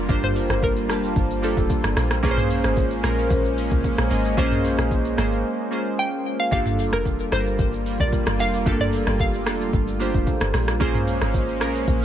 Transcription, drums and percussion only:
0.09 kick loud
0.09 shaker medium
0.23 mid tom medium
0.23 shaker medium
0.36 open hi-hat medium
0.36 shaker loud
0.50 cross-stick medium
0.50 shaker medium
0.63 kick loud
0.63 shaker medium
0.76 shaker soft
0.89 cross-stick medium
0.89 open hi-hat medium
0.89 shaker medium
1.04 shaker medium
1.16 kick loud
1.16 shaker medium
1.30 shaker medium
1.43 open hi-hat medium
1.43 shaker medium
1.57 kick medium
1.57 shaker soft
1.70 kick loud
1.70 shaker medium
1.83 cross-stick loud
1.83 shaker medium
1.97 cross-stick loud
1.97 open hi-hat medium
1.97 shaker medium
2.11 cross-stick loud
2.11 shaker medium
2.23 kick loud
2.23 shaker medium
2.37 mid tom medium
2.37 shaker medium
2.50 open hi-hat medium
2.50 shaker loud
2.64 cross-stick medium
2.64 shaker medium
2.77 kick loud
2.77 shaker medium
2.91 shaker medium
3.04 cross-stick medium
3.04 open hi-hat medium
3.04 shaker loud
3.18 shaker medium
3.30 kick loud
3.30 shaker medium
3.45 shaker medium
3.58 open hi-hat medium
3.58 shaker medium
3.71 kick loud
3.71 shaker soft
3.84 kick medium
3.84 shaker medium
3.98 cross-stick loud
3.98 shaker medium
4.11 open hi-hat medium
4.11 shaker medium
4.25 shaker medium
4.38 kick loud
4.38 shaker medium
4.51 mid tom medium
4.51 shaker medium
4.65 open hi-hat medium
4.65 shaker loud
4.78 cross-stick medium
4.78 shaker medium
4.91 kick loud
4.91 shaker medium
5.05 shaker soft
5.18 cross-stick medium
5.18 open hi-hat medium
5.18 shaker medium
5.32 shaker medium
6.52 kick loud
6.52 shaker medium
6.66 mid tom medium
6.66 shaker medium
6.79 open hi-hat medium
6.79 shaker medium
6.93 cross-stick medium
6.93 shaker medium
7.05 kick loud
7.05 shaker medium
7.19 shaker soft
7.32 cross-stick medium
7.32 open hi-hat medium
7.32 shaker medium
7.46 shaker medium
7.59 kick loud
7.59 shaker medium
7.73 shaker medium
7.86 open hi-hat medium
7.86 shaker medium
8.00 kick medium
8.00 shaker soft
8.12 kick loud
8.12 shaker medium
8.26 cross-stick loud
8.26 shaker medium
8.39 open hi-hat medium
8.39 shaker medium
8.54 shaker medium
8.66 kick loud
8.66 shaker medium
8.80 mid tom medium
8.80 shaker medium
8.93 open hi-hat medium
8.93 shaker loud
9.07 cross-stick medium
9.07 shaker medium
9.20 kick loud
9.20 shaker medium
9.33 shaker soft
9.46 cross-stick loud
9.46 open hi-hat medium
9.46 shaker medium
9.61 shaker medium
9.73 kick loud
9.73 shaker medium
9.88 shaker medium
10.00 open hi-hat medium
10.00 shaker loud
10.14 kick medium
10.14 shaker soft
10.27 kick medium
10.27 shaker medium
10.40 cross-stick loud
10.40 shaker medium
10.54 cross-stick loud
10.54 open hi-hat medium
10.54 shaker medium
10.68 cross-stick loud
10.68 shaker medium
10.81 kick loud
10.81 shaker medium
10.94 mid tom medium
10.94 shaker medium
11.07 open hi-hat medium
11.07 shaker loud
11.21 cross-stick medium
11.21 shaker medium
11.34 kick loud
11.34 shaker medium
11.48 shaker medium
11.61 cross-stick loud
11.61 open hi-hat medium
11.61 shaker medium
11.75 shaker medium
11.88 kick loud
11.88 shaker medium

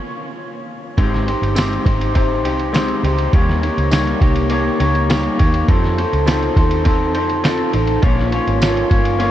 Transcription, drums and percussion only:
0.98 kick loud
0.98 ride medium
1.14 snare soft
1.28 ride medium
1.43 ride soft
1.56 snare loud
1.56 ride medium
1.56 tambourine loud
1.73 ride soft
1.86 kick medium
1.86 ride medium
2.01 ride soft
2.15 kick medium
2.15 ride medium
2.45 ride medium
2.60 ride soft
2.74 snare loud
2.74 ride medium
2.74 tambourine medium
2.88 ride soft
3.04 ride medium
3.19 ride medium
3.33 kick loud
3.33 ride medium
3.49 snare soft
3.63 ride medium
3.78 ride soft
3.92 snare loud
3.92 ride medium
3.92 tambourine medium
4.07 ride soft
4.21 kick medium
4.21 ride medium
4.36 ride soft
4.50 ride medium
4.80 ride medium
4.95 ride soft
5.10 snare loud
5.10 ride medium
5.10 tambourine medium
5.23 ride soft
5.39 kick medium
5.39 ride medium
5.54 ride soft
5.68 kick loud
5.68 ride medium
5.84 snare soft
5.98 ride medium
6.13 ride soft
6.27 snare loud
6.27 ride medium
6.27 tambourine medium
6.43 ride soft
6.56 kick loud
6.56 ride medium
6.71 ride soft
6.85 kick medium
6.85 ride medium
7.15 ride medium
7.30 ride soft
7.44 snare loud
7.44 ride medium
7.44 tambourine medium
7.57 ride soft
7.73 ride medium
7.87 ride soft
8.03 kick loud
8.03 ride medium
8.19 snare soft
8.32 ride medium
8.47 ride soft
8.62 snare loud
8.62 ride medium
8.62 tambourine loud
8.77 ride soft
8.91 kick loud
8.91 ride medium
9.05 ride soft
9.20 ride medium

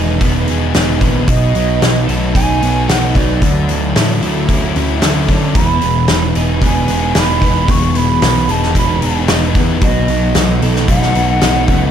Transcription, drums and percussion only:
0.21 kick medium
0.21 open hi-hat medium
0.48 open hi-hat soft
0.74 snare loud
0.74 open hi-hat medium
1.01 kick medium
1.01 open hi-hat soft
1.28 kick loud
1.28 open hi-hat medium
1.55 open hi-hat soft
1.82 snare loud
1.82 open hi-hat medium
2.09 open hi-hat medium
2.35 kick medium
2.35 open hi-hat medium
2.62 open hi-hat medium
2.89 snare loud
2.89 open hi-hat medium
3.15 kick medium
3.15 open hi-hat medium
3.42 kick loud
3.42 open hi-hat medium
3.69 open hi-hat medium
3.96 snare loud
3.96 open hi-hat medium
4.22 open hi-hat medium
4.49 kick medium
4.49 open hi-hat medium
4.76 open hi-hat medium
5.02 snare loud
5.02 open hi-hat medium
5.28 kick medium
5.28 open hi-hat soft
5.55 kick loud
5.55 open hi-hat medium
5.81 open hi-hat soft
6.08 snare loud
6.08 open hi-hat medium
6.35 open hi-hat medium
6.61 kick medium
6.61 open hi-hat medium
6.88 open hi-hat medium
7.15 snare loud
7.15 open hi-hat medium
7.42 kick medium
7.42 open hi-hat medium
7.68 kick loud
7.68 open hi-hat medium
7.95 open hi-hat medium
8.22 snare loud
8.22 open hi-hat medium
8.49 open hi-hat medium
8.63 snare soft
8.75 kick medium
8.75 open hi-hat medium
9.02 open hi-hat medium
9.28 snare loud
9.28 open hi-hat medium
9.55 kick medium
9.55 open hi-hat medium
9.81 kick loud
9.81 open hi-hat medium
10.08 open hi-hat soft
10.35 snare loud
10.35 open hi-hat medium
10.62 open hi-hat medium
10.76 snare soft
10.88 kick medium
10.88 open hi-hat medium
11.02 snare soft
11.15 open hi-hat medium
11.41 snare loud
11.41 open hi-hat medium
11.68 kick medium
11.68 open hi-hat medium

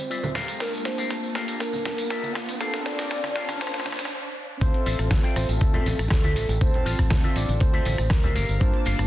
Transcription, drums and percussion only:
0.11 closed hi-hat medium
0.11 tambourine medium
0.23 tambourine soft
0.23 high conga loud
0.23 low conga loud
0.35 snare medium
0.35 open hi-hat loud
0.35 low conga medium
0.48 closed hi-hat medium
0.48 tambourine medium
0.60 snare medium
0.60 closed hi-hat soft
0.60 tambourine soft
0.74 tambourine soft
0.85 snare medium
0.85 open hi-hat loud
0.98 closed hi-hat medium
0.98 tambourine medium
1.10 snare medium
1.10 closed hi-hat soft
1.10 tambourine soft
1.24 tambourine soft
1.35 snare medium
1.35 open hi-hat loud
1.48 closed hi-hat medium
1.48 tambourine medium
1.60 snare medium
1.60 closed hi-hat medium
1.60 tambourine medium
1.73 tambourine soft
1.73 high conga medium
1.73 low conga medium
1.85 snare medium
1.85 open hi-hat loud
1.85 low conga medium
1.98 closed hi-hat medium
1.98 tambourine medium
2.10 snare medium
2.10 closed hi-hat medium
2.10 tambourine medium
2.23 tambourine soft
2.23 high conga loud
2.35 snare medium
2.35 open hi-hat loud
2.49 closed hi-hat medium
2.49 tambourine medium
2.61 snare medium
2.61 closed hi-hat medium
2.61 tambourine medium
2.74 snare medium
2.74 tambourine soft
2.86 snare medium
2.86 open hi-hat loud
2.99 snare medium
2.99 closed hi-hat medium
2.99 tambourine medium
3.11 snare loud
3.11 closed hi-hat soft
3.11 tambourine medium
3.23 snare medium
3.23 tambourine soft
3.23 high conga medium
3.36 snare loud
3.36 open hi-hat loud
3.47 snare medium
3.47 closed hi-hat medium
3.47 tambourine medium
3.47 high conga medium
3.61 snare loud
3.61 closed hi-hat soft
3.61 tambourine medium
3.67 snare medium
3.74 snare medium
3.74 tambourine soft
3.80 snare medium
3.85 snare loud
3.85 open hi-hat loud
3.85 high conga medium
3.92 snare loud
3.99 snare loud
3.99 closed hi-hat medium
3.99 tambourine medium
4.05 snare loud
4.61 kick loud
4.61 closed hi-hat medium
4.61 tambourine medium
4.61 tambourine soft
4.74 closed hi-hat soft
4.86 open hi-hat loud
4.86 tambourine medium
4.99 cross-stick medium
4.99 closed hi-hat soft
4.99 tambourine soft
5.11 kick loud
5.11 snare loud
5.11 closed hi-hat medium
5.11 tambourine soft
5.24 closed hi-hat soft
5.24 tambourine soft
5.36 cross-stick medium
5.36 open hi-hat loud
5.36 tambourine medium
5.49 closed hi-hat soft
5.49 tambourine soft
5.61 kick loud
5.61 closed hi-hat medium
5.61 tambourine soft
5.74 closed hi-hat soft
5.74 high conga medium
5.74 low conga loud
5.86 open hi-hat loud
5.86 tambourine loud
5.86 tambourine medium
5.86 low conga loud
5.99 cross-stick medium
5.99 closed hi-hat soft
5.99 tambourine soft
6.11 kick loud
6.11 snare loud
6.11 closed hi-hat medium
6.11 tambourine soft
6.11 tambourine medium
6.24 closed hi-hat soft
6.24 high conga medium
6.36 open hi-hat loud
6.36 tambourine medium
6.36 tambourine loud
6.49 closed hi-hat soft
6.49 tambourine soft
6.61 kick loud
6.61 closed hi-hat medium
6.61 tambourine soft
6.61 tambourine medium
6.74 closed hi-hat soft
6.74 low conga medium
6.86 open hi-hat loud
6.86 tambourine medium
6.99 kick medium
6.99 cross-stick medium
6.99 closed hi-hat soft
6.99 tambourine soft
7.10 kick loud
7.10 snare loud
7.10 closed hi-hat medium
7.10 tambourine soft
7.10 tambourine medium
7.24 closed hi-hat soft
7.24 tambourine soft
7.24 high conga medium
7.36 open hi-hat loud
7.36 tambourine medium
7.49 closed hi-hat soft
7.49 tambourine soft
7.49 high conga medium
7.60 kick loud
7.60 closed hi-hat medium
7.60 tambourine soft
7.74 closed hi-hat soft
7.85 open hi-hat loud
7.85 tambourine medium
7.85 tambourine loud
7.85 high conga medium
7.98 cross-stick medium
7.98 closed hi-hat soft
7.98 tambourine soft
8.10 kick loud
8.10 snare loud
8.10 closed hi-hat medium
8.10 tambourine medium
8.10 tambourine soft
8.24 closed hi-hat soft
8.24 high conga medium
8.24 low conga loud
8.36 open hi-hat loud
8.36 tambourine loud
8.36 tambourine medium
8.49 closed hi-hat soft
8.49 tambourine soft
8.60 kick loud
8.60 closed hi-hat medium
8.60 tambourine medium
8.61 tambourine soft
8.73 closed hi-hat soft
8.85 open hi-hat loud
8.85 tambourine loud
8.85 tambourine medium
8.98 cross-stick medium
8.98 closed hi-hat soft
8.98 tambourine soft

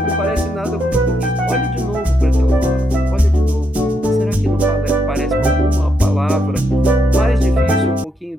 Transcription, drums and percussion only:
0.09 shaker medium
0.24 shaker soft
0.36 shaker medium
0.65 shaker medium
0.80 shaker soft
0.92 shaker medium
1.07 shaker soft
1.21 shaker medium
1.36 shaker soft
1.48 shaker medium
1.63 shaker soft
1.77 shaker medium
1.93 shaker soft
2.05 shaker medium
2.20 shaker soft
2.33 shaker medium
2.48 shaker soft
2.62 shaker medium
2.78 shaker soft
2.90 shaker medium
3.06 shaker soft
3.19 shaker medium
3.34 shaker soft
3.47 shaker medium
3.62 shaker soft
3.74 shaker medium
3.89 shaker soft
4.04 shaker medium
4.19 shaker soft
4.32 shaker medium
4.60 shaker medium
4.87 shaker medium
5.16 shaker medium
5.44 shaker loud
5.72 shaker medium
6.00 shaker medium
6.29 shaker medium
6.56 shaker loud
6.84 shaker medium
7.13 shaker medium
7.41 shaker medium
7.69 shaker medium
7.97 shaker medium

